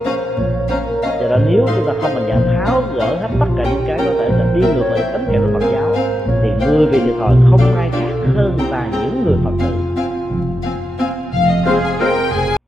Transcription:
0.05 0.14 C#4 soft
0.05 0.39 C5 medium
0.05 0.13 F5 soft
0.05 0.13 A#5 soft
0.37 0.63 A#1 medium
0.37 0.63 A#2 soft
0.37 0.69 C#5 medium
0.69 0.78 C#4 soft
0.69 0.77 C5 medium
0.69 0.77 F5 soft
0.69 0.78 A#5 soft
0.87 1.05 A#4 medium
1.03 1.11 C#4 soft
1.03 1.21 D#5 medium
1.03 1.11 F5 soft
1.03 1.11 A#5 soft
1.20 1.37 C#5 medium
1.34 1.60 A1 medium
1.34 1.60 A2 medium
1.34 1.53 C5 medium
1.51 1.69 A#4 medium
1.67 1.76 D#4 soft
1.67 2.02 A4 medium
1.67 1.76 F5 soft
1.67 1.75 C6 soft
2.01 2.10 D#4 soft
2.01 3.14 C5 medium
2.01 2.10 F5 soft
2.01 2.09 C6 soft
2.33 2.59 A#1 medium
2.33 2.58 A#2 medium
2.66 2.74 C#4 soft
2.66 2.74 F5 soft
2.66 2.74 A#5 soft
3.00 3.08 C#4 soft
3.00 3.08 F5 soft
3.00 3.08 A#5 soft
3.32 3.57 A#1 medium
3.32 3.57 A#2 medium
3.32 3.50 G4 medium
3.49 3.66 F4 medium
3.64 3.72 C#4 soft
3.64 4.00 G4 medium
3.64 3.73 G5 soft
3.64 3.73 A#5 soft
3.98 4.06 C#4 soft
3.98 4.32 A#4 medium
3.98 4.06 G5 soft
3.98 4.07 A#5 soft
4.30 4.55 A#1 medium
4.30 4.55 A#2 medium
4.30 4.62 C5 medium
4.62 4.70 C4 soft
4.62 4.70 A#4 medium
4.62 4.70 E5 soft
4.62 4.70 G5 soft
4.80 4.98 C#5 medium
4.96 5.05 C4 soft
4.96 5.30 C5 medium
4.96 5.04 E5 soft
4.96 5.05 G5 soft
5.28 5.54 G#1 medium
5.28 5.54 G#2 medium
5.28 5.46 A#4 medium
5.44 5.63 G#4 medium
5.61 5.69 C4 soft
5.61 5.96 A#4 medium
5.61 5.69 F5 soft
5.61 5.69 G#5 soft
5.94 6.03 C4 soft
5.94 6.27 C5 medium
5.94 6.03 F5 soft
5.94 6.02 G#5 soft
6.27 6.53 A#1 medium
6.27 6.52 A#2 medium
6.27 6.59 C#5 medium
6.59 6.68 A#3 soft
6.59 6.79 C5 medium
6.59 6.68 F5 soft
6.59 6.67 G5 soft
6.77 6.96 A#4 medium
6.94 7.02 A#3 soft
6.94 7.29 F4 medium
6.94 7.02 F5 soft
6.94 7.02 G5 soft
7.26 7.52 B1 medium
7.26 7.52 B2 medium
7.26 7.61 G4 medium
7.58 7.67 D4 soft
7.58 7.76 A4 medium
7.58 7.66 F5 soft
7.58 7.67 G5 soft
7.76 7.84 G4 medium
7.93 8.01 D4 soft
7.93 8.11 F4 medium
7.93 8.01 F5 soft
7.93 8.01 G5 soft
8.09 8.27 A4 medium
8.25 8.51 C2 soft
8.25 8.51 C3 medium
8.25 8.41 G4 soft
8.41 8.60 F4 soft
8.58 8.66 C4 soft
8.58 8.94 E4 medium
8.58 8.66 G5 soft
8.58 8.66 A#5 soft
8.92 9.00 C4 soft
8.92 9.12 G#4 medium
8.92 9.01 G5 soft
8.92 9.00 A#5 soft
9.10 9.26 G4 soft
9.26 9.53 F1 soft
9.26 9.53 F2 soft
9.26 10.96 F4 medium
9.60 9.68 C4 soft
9.60 9.68 F5 soft
9.60 9.69 G#5 soft
9.96 10.04 C4 soft
9.96 10.04 F5 soft
9.96 10.05 G#5 soft
10.30 10.57 F1 soft
10.30 10.57 F2 soft
10.63 10.71 C4 soft
10.63 10.72 F5 soft
10.63 10.73 G#5 soft
10.99 11.08 C4 soft
10.99 11.07 F5 soft
10.99 11.08 G#5 soft
11.33 11.60 F1 soft
11.33 11.48 F5 medium
11.49 11.66 D#5 medium
11.66 11.78 G#3 soft
11.66 11.79 G#3 soft
11.66 11.78 C4 soft
11.66 11.74 C4 soft
11.66 11.79 C4 soft
11.66 11.74 F4 soft
11.66 11.98 G#4 soft
11.66 11.74 G#4 soft
11.66 11.78 C5 soft
11.66 11.74 C5 soft
11.66 11.73 F5 medium
11.66 11.72 F6 soft
11.85 11.91 G#5 medium
12.00 12.12 G#3 soft
12.00 12.12 C4 soft
12.00 12.09 C4 soft
12.00 12.09 F4 soft
12.00 12.09 G#4 soft
12.00 12.33 A#4 soft
12.00 12.12 C5 soft
12.00 12.09 C5 soft
12.00 12.33 G5 medium
12.00 12.06 F6 soft
12.33 12.57 F1 soft
12.33 12.57 G#4 soft
12.33 12.57 G#5 medium

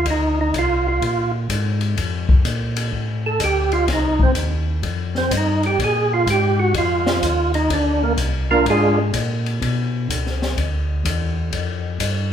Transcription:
0.05 0.52 D2 medium
0.05 kick soft
0.05 ride medium
0.10 0.39 D#4 medium
0.41 0.55 D#4 medium
0.54 1.00 C2 medium
0.54 kick soft
0.54 hi-hat pedal soft
0.54 ride medium
0.58 0.87 F4 medium
0.88 1.31 F4 medium
1.01 1.48 A#2 medium
1.01 kick soft
1.01 ride medium
1.49 1.96 G#2 medium
1.49 kick soft
1.49 hi-hat pedal medium
1.49 ride medium
1.81 ride soft
1.97 2.44 F2 medium
1.97 kick soft
1.97 ride medium
2.29 kick medium
2.45 2.92 A#2 medium
2.45 kick soft
2.45 hi-hat pedal soft
2.45 ride medium
2.77 ride medium
2.92 3.39 A2 medium
2.92 kick soft
3.26 3.41 A4 medium
3.40 3.87 D2 medium
3.40 3.73 G4 medium
3.40 kick soft
3.40 hi-hat pedal medium
3.40 ride medium
3.72 3.88 F4 medium
3.72 ride soft
3.88 4.35 C2 medium
3.88 kick soft
3.88 snare soft
3.88 ride medium
3.93 4.21 D#4 medium
4.20 4.32 C4 medium
4.20 kick soft
4.35 4.82 D#2 medium
4.35 kick soft
4.35 hi-hat pedal soft
4.35 ride medium
4.83 5.30 F2 medium
4.83 kick soft
4.83 ride medium
5.15 5.32 C4 medium
5.15 snare soft
5.31 5.78 G2 medium
5.31 kick soft
5.31 hi-hat pedal medium
5.31 ride medium
5.37 5.65 D#4 medium
5.63 5.81 G4 medium
5.63 ride soft
5.79 6.26 A#2 medium
5.79 kick soft
5.79 ride medium
5.84 6.12 G#4 medium
6.14 6.28 F4 medium
6.27 6.73 G#2 medium
6.27 6.60 G4 medium
6.27 kick soft
6.27 hi-hat pedal medium
6.27 ride medium
6.60 6.75 F#4 medium
6.74 7.21 F2 medium
6.74 7.52 F4 medium
6.74 kick soft
6.74 ride medium
7.07 snare medium
7.22 7.69 D#2 medium
7.22 kick soft
7.22 hi-hat pedal medium
7.22 ride medium
7.54 7.71 D#4 medium
7.54 ride soft
7.70 8.16 D2 medium
7.70 8.03 D4 medium
7.70 kick soft
7.70 ride medium
8.03 8.13 A#3 medium
8.17 8.64 C2 medium
8.17 kick soft
8.17 hi-hat pedal medium
8.17 ride medium
8.51 8.66 A#3 medium
8.51 8.66 D4 medium
8.51 8.66 F4 medium
8.51 8.66 A#4 medium
8.65 9.12 G#2 medium
8.65 kick soft
8.65 ride medium
8.70 8.99 G#3 medium
8.70 8.99 D4 medium
8.70 8.99 F4 medium
8.70 8.99 G#4 medium
9.13 9.60 A#2 medium
9.13 kick soft
9.13 hi-hat pedal medium
9.13 ride medium
9.46 ride soft
9.62 10.08 B2 medium
9.62 kick soft
9.62 ride medium
10.09 10.56 C#2 medium
10.09 kick soft
10.09 hi-hat pedal medium
10.09 ride medium
10.27 snare soft
10.42 snare soft
10.57 11.04 D2 medium
10.57 kick soft
10.57 ride medium
11.04 11.51 E2 medium
11.04 kick soft
11.04 hi-hat pedal medium
11.04 ride medium
11.52 11.98 F2 medium
11.52 kick soft
11.52 ride medium
12.00 12.32 G2 medium
12.00 kick soft
12.00 hi-hat pedal medium
12.00 ride medium

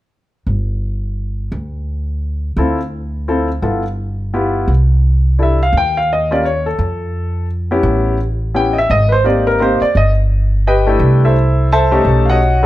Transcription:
0.46 1.48 G1 medium
1.52 2.53 D2 medium
2.57 3.58 D2 medium
2.57 2.77 C4 soft
2.57 2.77 E4 soft
2.57 2.78 F4 soft
2.57 2.78 A4 medium
3.28 3.47 C4 medium
3.28 3.48 E4 soft
3.28 3.48 F4 soft
3.28 3.48 A4 medium
3.62 4.64 G1 medium
3.62 3.82 B3 soft
3.62 3.82 E4 soft
3.62 3.82 F4 soft
3.62 3.82 A4 soft
4.34 4.68 B3 medium
4.34 4.68 E4 soft
4.34 4.69 F4 soft
4.34 4.69 G4 medium
4.68 5.69 C2 medium
5.39 5.58 D4 soft
5.39 5.58 E4 soft
5.39 5.58 G4 soft
5.39 5.58 A4 soft
5.43 5.62 E5 medium
5.63 5.74 F5 medium
5.73 6.74 D#2 medium
5.77 5.97 G5 medium
5.97 6.09 F5 medium
6.13 6.32 D#5 medium
6.31 6.43 A#3 medium
6.31 6.43 C#4 soft
6.31 6.43 F4 soft
6.31 6.43 G4 medium
6.31 6.44 D5 medium
6.45 6.66 C#5 medium
6.66 7.45 A4 medium
6.79 7.80 F2 medium
7.71 8.17 B3 medium
7.71 8.17 C#4 medium
7.71 8.17 E4 medium
7.71 8.17 G4 medium
7.83 8.85 A1 medium
8.54 8.74 B3 soft
8.54 8.74 C#4 soft
8.54 8.74 E4 soft
8.54 8.74 G4 medium
8.54 8.76 G5 medium
8.73 8.75 D#5 medium
8.78 8.90 E5 medium
8.90 9.77 G#1 medium
8.90 9.11 D#5 medium
9.09 9.11 B4 medium
9.09 9.25 C5 medium
9.24 9.58 A#3 medium
9.24 9.58 C4 soft
9.24 9.58 D#4 soft
9.24 9.59 G4 medium
9.24 9.46 D5 medium
9.47 9.60 A#4 medium
9.60 9.79 A#3 medium
9.60 9.79 C4 medium
9.60 9.80 D#4 soft
9.60 9.80 G4 medium
9.60 9.82 C5 medium
9.81 9.94 D5 medium
9.81 muted upright bass stroke soft
9.95 10.96 G1 medium
9.95 10.09 D#5 medium
10.67 10.86 G4 medium
10.67 11.19 B4 medium
10.67 10.99 D#5 medium
10.67 11.19 G5 medium
10.87 11.32 A3 medium
10.87 11.32 D4 medium
10.87 11.23 E4 medium
10.87 11.33 G4 medium
10.99 12.01 C2 medium
11.25 11.68 E4 soft
11.25 11.69 A4 medium
11.25 11.69 C5 medium
11.25 11.68 E5 medium
11.72 12.25 A4 medium
11.72 12.04 C5 medium
11.72 12.04 E5 medium
11.72 12.24 A5 medium
11.91 12.37 A3 medium
11.91 12.38 C#4 medium
11.91 12.38 D#4 medium
11.91 12.38 G4 medium
12.05 12.66 B1 medium
12.25 12.27 F5 medium
12.30 12.66 F#4 medium
12.30 12.66 C#5 medium
12.30 12.66 D#5 medium
12.30 12.66 F#5 medium

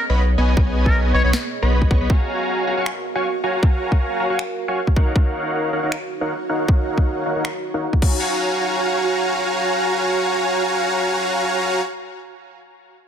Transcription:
0.00 2.07 B3 medium
0.00 2.07 G#4 medium
0.00 2.07 C#5 medium
0.00 2.07 D#5 medium
0.10 0.36 B1 medium
0.10 0.21 B3 medium
0.10 0.21 B4 medium
0.10 0.21 C#5 medium
0.10 0.21 D#5 medium
0.10 0.21 B5 medium
0.38 0.55 B1 medium
0.38 0.54 B3 medium
0.38 0.54 B4 medium
0.38 0.54 C#5 medium
0.38 0.54 D#5 medium
0.38 0.54 G#5 loud
0.57 1.12 B1 loud
0.57 1.12 B3 medium
0.57 1.12 B4 medium
0.57 1.12 C#5 medium
0.57 kick loud
0.86 0.98 A#4 medium
0.86 kick medium
1.14 1.22 B1 medium
1.14 1.22 B3 medium
1.14 1.22 B4 medium
1.14 1.22 C#5 medium
1.14 1.21 C#5 medium
1.14 1.22 D#5 medium
1.14 1.22 C#6 loud
1.24 1.34 B1 medium
1.24 1.36 B3 medium
1.24 1.36 B4 medium
1.24 1.30 C#5 medium
1.24 1.36 C#5 medium
1.24 1.36 D#5 medium
1.24 1.36 B5 loud
1.33 finger snap medium
1.33 snare loud
1.62 1.89 B1 medium
1.62 1.89 B3 medium
1.62 1.89 B4 medium
1.62 1.89 C#5 medium
1.62 1.89 D#5 medium
1.62 1.89 B5 medium
1.82 kick medium
1.91 1.99 B1 medium
1.91 1.98 B3 medium
1.91 1.98 B4 medium
1.91 1.98 C#5 medium
1.91 1.98 D#5 medium
1.91 1.98 C#6 loud
1.91 kick loud
2.01 2.08 B1 medium
2.01 2.08 B3 medium
2.01 2.08 B4 medium
2.01 2.08 C#5 medium
2.01 2.08 D#5 medium
2.01 2.08 B5 medium
2.10 2.65 F#4 medium
2.10 4.94 F#4 medium
2.10 4.94 A#4 medium
2.10 2.65 C#5 medium
2.10 4.94 F5 medium
2.10 2.65 F5 medium
2.10 2.65 G#5 medium
2.10 2.65 A#5 medium
2.10 kick loud
2.67 2.75 F#4 medium
2.67 2.75 C#5 medium
2.67 2.75 F5 medium
2.67 2.75 G#5 medium
2.67 2.75 A#5 medium
2.77 2.89 F#4 medium
2.77 2.89 C#5 medium
2.77 2.89 F5 medium
2.77 2.89 G#5 medium
2.77 2.89 C#6 loud
2.86 finger snap medium
3.15 3.27 F#4 medium
3.15 3.27 C#5 medium
3.15 3.27 F5 medium
3.15 3.27 G#5 medium
3.15 3.27 C#6 medium
3.44 3.60 F#4 medium
3.44 3.60 C#5 medium
3.44 3.60 F5 medium
3.44 3.60 G#5 medium
3.44 3.60 A#5 medium
3.63 4.18 F#4 medium
3.63 4.18 C#5 medium
3.63 4.18 F5 medium
3.63 4.18 G#5 medium
3.63 4.18 A#5 medium
3.63 kick loud
3.92 kick medium
4.20 4.28 F#4 medium
4.20 4.28 C#5 medium
4.20 4.28 F5 medium
4.20 4.28 G#5 medium
4.20 4.28 A#5 medium
4.30 4.42 F#4 medium
4.30 4.42 C#5 medium
4.30 4.42 F5 medium
4.30 4.42 G#5 medium
4.30 4.42 C#6 loud
4.39 finger snap medium
4.68 4.80 F#4 medium
4.68 4.80 C#5 medium
4.68 4.80 F5 medium
4.68 4.80 G#5 medium
4.68 4.80 C#6 medium
4.87 kick soft
4.96 5.13 D#4 medium
4.96 7.99 D#4 medium
4.96 7.99 F#4 medium
4.96 5.13 A#4 medium
4.96 5.13 C#5 medium
4.96 7.99 C#5 medium
4.96 5.13 F5 medium
4.96 5.13 F#5 medium
4.96 kick loud
5.16 5.71 D#4 medium
5.16 5.71 C#5 medium
5.16 kick loud
5.73 5.81 D#4 medium
5.73 5.81 A#4 medium
5.73 5.81 C#5 medium
5.73 5.81 F5 medium
5.73 5.81 F#5 medium
5.83 5.95 D#4 medium
5.83 5.95 A#4 medium
5.83 5.95 C#5 medium
5.83 5.95 F5 medium
5.83 5.95 F#5 loud
5.92 finger snap medium
6.21 6.33 D#4 medium
6.21 6.33 A#4 medium
6.21 6.33 C#5 medium
6.21 6.33 F5 medium
6.21 6.33 F#5 medium
6.49 6.66 D#4 medium
6.49 6.66 A#4 medium
6.49 6.66 C#5 medium
6.49 6.66 F5 medium
6.49 6.66 F#5 medium
6.68 kick loud
6.98 kick medium
7.26 7.33 D#4 medium
7.26 7.33 A#4 medium
7.26 7.33 C#5 medium
7.26 7.33 F5 medium
7.26 7.33 F#5 medium
7.36 7.48 D#4 medium
7.36 7.48 A#4 medium
7.36 7.48 C#5 medium
7.36 7.48 F5 medium
7.36 7.48 F#5 loud
7.45 finger snap medium
7.74 7.86 D#4 medium
7.74 7.86 A#4 medium
7.74 7.86 C#5 medium
7.74 7.86 F5 medium
7.74 7.86 F#5 medium
7.93 kick medium
8.02 11.81 F#4 medium
8.02 11.81 C#5 medium
8.02 11.81 F5 medium
8.02 11.81 G#5 medium
8.02 11.81 A#5 medium
8.02 kick loud
8.02 crash medium

